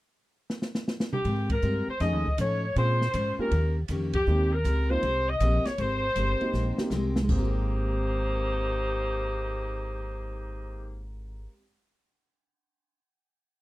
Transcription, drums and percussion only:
0.50 snare
0.62 snare
0.75 snare
0.88 snare
1.00 snare
1.13 mid tom
1.25 kick, ride
1.50 kick, ride
1.62 hi-hat pedal
2.00 kick, snare, ride
2.25 kick
2.38 hi-hat pedal, ride
2.76 kick, ride
3.01 snare
3.13 kick, hi-hat pedal, ride
3.51 kick, ride
3.88 kick, hi-hat pedal, ride
4.13 kick, ride
4.65 hi-hat pedal, ride
5.03 kick, ride
5.40 kick, hi-hat pedal, ride
5.65 snare, ride
5.78 kick, ride
6.16 kick, hi-hat pedal, ride
6.41 ride
6.54 snare
6.78 snare
6.90 snare, hi-hat pedal
7.16 snare
7.29 kick, splash

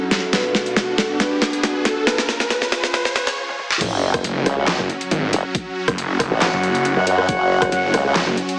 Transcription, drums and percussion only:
0.11 snare, open hi-hat
0.33 snare, closed hi-hat
0.55 snare
0.66 closed hi-hat
0.77 snare, closed hi-hat
0.98 snare, open hi-hat
1.20 snare, closed hi-hat
1.42 snare, closed hi-hat
1.53 closed hi-hat
1.63 snare, closed hi-hat
1.85 snare, open hi-hat
2.07 snare, closed hi-hat
2.18 snare
2.29 snare
2.40 snare, closed hi-hat
2.50 snare, closed hi-hat
2.62 snare
2.72 snare, open hi-hat
2.84 snare
2.94 snare, closed hi-hat
3.05 snare
3.16 snare, closed hi-hat
3.27 snare, closed hi-hat
3.49 high tom
3.59 mid tom
3.71 snare
3.81 kick, closed hi-hat, crash
4.14 kick, cross-stick, closed hi-hat
4.24 closed hi-hat
4.46 cross-stick, open hi-hat
4.68 snare, clap, closed hi-hat
4.79 cross-stick
4.90 closed hi-hat
5.01 closed hi-hat
5.11 closed hi-hat
5.33 open hi-hat
5.55 kick, closed hi-hat
5.88 kick, cross-stick, closed hi-hat
5.98 closed hi-hat
6.20 kick, cross-stick, open hi-hat
6.42 snare, clap, closed hi-hat
6.63 closed hi-hat
6.75 closed hi-hat
6.85 closed hi-hat
7.07 open hi-hat
7.18 cross-stick
7.29 kick, closed hi-hat
7.62 kick, cross-stick, closed hi-hat
7.72 closed hi-hat
7.94 cross-stick, open hi-hat
8.16 snare, clap, closed hi-hat
8.27 cross-stick
8.37 closed hi-hat
8.49 closed hi-hat

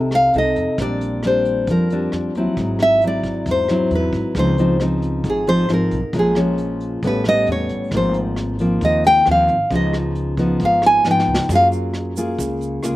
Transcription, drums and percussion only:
0.11 cross-stick, closed hi-hat
0.33 closed hi-hat
0.56 closed hi-hat
0.78 kick, cross-stick, closed hi-hat
1.01 closed hi-hat
1.23 cross-stick, closed hi-hat
1.45 closed hi-hat
1.67 kick, closed hi-hat
1.90 closed hi-hat
2.12 cross-stick, closed hi-hat
2.35 closed hi-hat
2.57 kick, closed hi-hat
2.79 cross-stick, closed hi-hat
3.01 closed hi-hat
3.23 kick, closed hi-hat
3.46 kick, closed hi-hat
3.68 cross-stick, closed hi-hat
3.91 closed hi-hat
4.13 kick, closed hi-hat
4.35 kick, cross-stick, closed hi-hat
4.58 closed hi-hat
4.80 cross-stick, closed hi-hat
5.02 closed hi-hat
5.24 kick, closed hi-hat
5.47 closed hi-hat
5.69 cross-stick, closed hi-hat
5.91 closed hi-hat
6.13 kick, closed hi-hat
6.35 cross-stick, closed hi-hat
6.58 closed hi-hat
6.80 closed hi-hat
7.03 kick, closed hi-hat
7.24 cross-stick, closed hi-hat
7.46 closed hi-hat
7.69 closed hi-hat
7.91 kick, cross-stick, closed hi-hat
8.14 closed hi-hat
8.36 cross-stick, closed hi-hat
8.59 closed hi-hat
8.81 kick, closed hi-hat
9.04 closed hi-hat
9.26 cross-stick, closed hi-hat
9.48 closed hi-hat
9.71 kick, closed hi-hat
9.93 cross-stick, closed hi-hat
10.15 closed hi-hat
10.37 kick, closed hi-hat
10.60 kick, closed hi-hat
10.82 cross-stick, closed hi-hat
11.04 snare
11.19 snare
11.34 snare
11.49 kick, cross-stick, closed hi-hat, shaker
11.71 closed hi-hat, shaker
11.94 cross-stick, closed hi-hat
12.16 closed hi-hat, shaker
12.38 kick, closed hi-hat, shaker
12.61 closed hi-hat, shaker
12.83 cross-stick, closed hi-hat, shaker

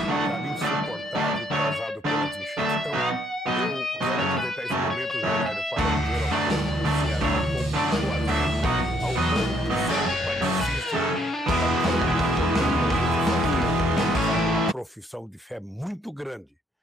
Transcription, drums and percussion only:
5.79 kick, crash
6.14 open hi-hat
6.50 snare, open hi-hat
6.85 open hi-hat
7.21 kick, open hi-hat
7.57 open hi-hat
7.92 snare, open hi-hat
8.28 open hi-hat
8.64 kick, open hi-hat
9.00 open hi-hat
9.35 snare, open hi-hat
9.71 open hi-hat
9.89 crash
10.42 open hi-hat
11.48 kick, crash
11.84 snare, open hi-hat
12.02 kick
12.11 kick
12.19 kick, open hi-hat
12.37 kick
12.55 snare, open hi-hat
12.90 kick, open hi-hat
13.26 snare, open hi-hat
13.44 kick
13.53 kick
13.62 kick, open hi-hat
13.80 kick
13.97 snare, open hi-hat
14.15 kick, crash
14.68 snare, open hi-hat

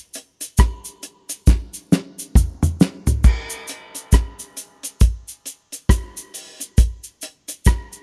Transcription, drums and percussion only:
0.14 closed hi-hat, cabasa
0.41 closed hi-hat, cabasa
0.58 kick, cross-stick, closed hi-hat, cabasa
0.85 cabasa
1.03 closed hi-hat, cabasa
1.29 closed hi-hat, cabasa
1.47 kick, snare, cabasa
1.74 cabasa
1.92 snare, cabasa
2.19 cabasa
2.35 kick, mid tom, cabasa
2.63 mid tom, cabasa
2.80 snare, cabasa
3.07 floor tom, cabasa
3.24 kick, crash, cabasa
3.50 cabasa
3.68 closed hi-hat, cabasa
3.95 closed hi-hat, cabasa
4.12 kick, cross-stick, closed hi-hat, cabasa
4.39 cabasa
4.57 closed hi-hat, cabasa
4.83 closed hi-hat, cabasa
5.01 kick, closed hi-hat, cabasa
5.28 cabasa
5.46 closed hi-hat, cabasa
5.72 closed hi-hat, cabasa
5.89 kick, cross-stick, closed hi-hat, cabasa
6.17 cabasa
6.34 open hi-hat, cabasa
6.60 closed hi-hat, cabasa
6.78 kick, closed hi-hat, cabasa
7.04 cabasa
7.22 closed hi-hat, cabasa
7.48 closed hi-hat, cabasa
7.65 kick, cross-stick, closed hi-hat, cabasa
7.93 cabasa

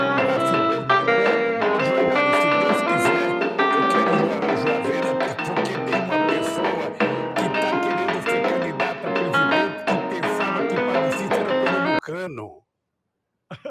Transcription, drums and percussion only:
0.00 high bongo, high timbale
0.18 high bongo, high timbale, claves
0.36 high bongo
0.54 high bongo, high timbale, claves
0.72 high bongo, high timbale
0.90 high bongo
1.08 high bongo
1.26 high bongo, low bongo, high timbale, low timbale, claves
1.61 high bongo, high timbale
1.79 high bongo, high timbale, claves
1.98 high bongo
2.16 high bongo, high timbale
2.33 high bongo, high timbale
2.51 high timbale, claves
2.69 high bongo, low bongo, low timbale
2.87 high bongo, high timbale
3.05 high bongo, high timbale, claves
3.23 high bongo
3.41 high bongo, high timbale, claves
3.59 high bongo, high timbale
3.71 high bongo
3.77 high timbale
3.82 low bongo
3.94 low bongo, low timbale
4.06 low bongo
4.13 low timbale, claves
4.18 low bongo
4.31 low timbale
4.42 low bongo
4.48 high bongo, high timbale
4.67 high bongo, high timbale, claves
4.84 high bongo
5.02 high bongo, high timbale
5.20 high bongo, high timbale
5.39 high timbale, claves
5.56 high bongo, low bongo, low timbale
5.75 high bongo, high timbale
5.92 high bongo, high timbale, claves
6.11 high bongo
6.29 high bongo, high timbale, claves
6.46 high bongo, high timbale
6.64 high bongo
6.82 high bongo
7.00 high bongo, low bongo, high timbale, low timbale, claves
7.36 high bongo, high timbale
7.54 high bongo, high timbale, claves
7.72 high bongo
7.90 high bongo, high timbale
8.08 high bongo, high timbale
8.26 high timbale, claves
8.44 high bongo, low bongo
8.62 high bongo, high timbale
8.80 high bongo, high timbale, claves
8.98 high bongo
9.15 high bongo, high timbale, claves
9.34 high bongo, high timbale
9.51 high bongo
9.70 high bongo
9.87 high bongo, low bongo, high timbale, claves
10.23 high bongo, high timbale
10.40 high bongo, high timbale, claves
10.59 high bongo
10.76 high bongo, high timbale
10.94 high bongo, high timbale
11.12 high timbale, claves
11.30 high bongo, low bongo, low timbale
11.49 high bongo, high timbale
11.66 high bongo, high timbale, claves
11.85 high bongo

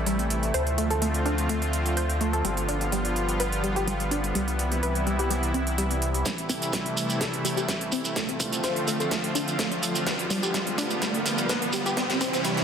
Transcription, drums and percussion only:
0.06 closed hi-hat
0.19 closed hi-hat
0.30 closed hi-hat
0.43 closed hi-hat
0.54 closed hi-hat
0.67 closed hi-hat
0.78 closed hi-hat
0.91 closed hi-hat
1.02 closed hi-hat
1.14 closed hi-hat
1.26 closed hi-hat
1.38 closed hi-hat
1.49 closed hi-hat
1.62 closed hi-hat
1.73 closed hi-hat
1.86 closed hi-hat
1.97 closed hi-hat
2.10 closed hi-hat
2.21 closed hi-hat
2.33 closed hi-hat
2.45 closed hi-hat
2.57 closed hi-hat
2.69 closed hi-hat
2.81 closed hi-hat
2.92 closed hi-hat
3.05 closed hi-hat
3.16 closed hi-hat
3.29 closed hi-hat
3.40 closed hi-hat
3.52 closed hi-hat
3.64 closed hi-hat
3.76 closed hi-hat
3.88 closed hi-hat
4.00 closed hi-hat
4.11 closed hi-hat
4.24 closed hi-hat
4.35 closed hi-hat
4.48 closed hi-hat
4.59 closed hi-hat
4.72 closed hi-hat
4.83 closed hi-hat
4.95 closed hi-hat
5.07 closed hi-hat
5.19 closed hi-hat
5.30 closed hi-hat
5.43 closed hi-hat
5.54 closed hi-hat
5.67 closed hi-hat
5.78 closed hi-hat
5.91 closed hi-hat
6.02 closed hi-hat
6.14 closed hi-hat
6.25 kick, snare, closed hi-hat, shekere
6.38 closed hi-hat
6.49 kick, open hi-hat, shekere
6.62 closed hi-hat, shekere
6.73 kick, snare, closed hi-hat, shekere
6.86 closed hi-hat
6.97 open hi-hat, shekere
7.09 closed hi-hat, shekere
7.21 kick, snare, closed hi-hat, shekere
7.34 closed hi-hat
7.45 open hi-hat, shekere
7.57 closed hi-hat, shekere
7.69 kick, snare, closed hi-hat, shekere
7.81 closed hi-hat
7.92 open hi-hat, shekere
8.05 closed hi-hat, shekere
8.16 kick, snare, closed hi-hat, shekere
8.29 closed hi-hat
8.40 kick, open hi-hat, shekere
8.53 closed hi-hat, shekere
8.64 kick, snare, closed hi-hat, shekere
8.76 closed hi-hat
8.88 open hi-hat, shekere
9.00 closed hi-hat, shekere
9.11 kick, snare, closed hi-hat, shekere
9.24 closed hi-hat
9.35 open hi-hat, shekere
9.48 closed hi-hat, shekere
9.59 kick, snare, closed hi-hat, shekere
9.72 closed hi-hat
9.83 open hi-hat, shekere
9.95 closed hi-hat, shekere
10.07 kick, snare, closed hi-hat, shekere
10.19 closed hi-hat
10.30 kick, snare, open hi-hat, shekere
10.43 closed hi-hat, shekere
10.54 kick, snare, closed hi-hat, shekere
10.67 closed hi-hat
10.78 snare, open hi-hat, shekere
10.90 closed hi-hat, shekere
11.02 kick, snare, closed hi-hat, shekere
11.14 closed hi-hat
11.26 snare, open hi-hat, shekere
11.38 closed hi-hat, shekere
11.49 kick, snare, closed hi-hat, shekere
11.62 closed hi-hat
11.73 snare, open hi-hat, shekere
11.86 closed hi-hat, shekere
11.97 kick, snare, closed hi-hat, shekere
12.10 snare, closed hi-hat
12.21 kick, snare, open hi-hat, shekere
12.33 snare, closed hi-hat, shekere
12.44 kick, snare, closed hi-hat, shekere
12.57 snare, closed hi-hat

